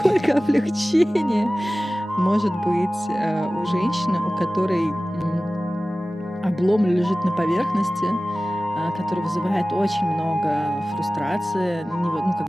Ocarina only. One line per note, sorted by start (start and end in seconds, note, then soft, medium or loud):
0.00 0.14 G#5 medium
1.15 2.07 A#5 medium
2.08 2.41 C6 medium
2.40 3.06 G#5 medium
3.06 3.42 G#5 medium
3.41 3.52 A#5 medium
3.51 3.54 G#5 medium
3.51 3.66 A#5 medium
3.65 5.55 C6 medium
7.03 8.37 C6 medium
8.35 9.26 A#5 medium
9.24 9.43 C6 medium
9.42 9.51 A#5 medium
9.49 10.93 G#5 medium
10.91 11.62 A#5 medium
11.90 11.96 C6 medium
11.94 12.04 A#5 medium
12.03 12.17 C6 medium
12.15 12.47 G#5 medium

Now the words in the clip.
сколько облегчения может быть э, у женщины, у которой облом лежит на поверхности, который вызывает очень много фрустрации, ну, как,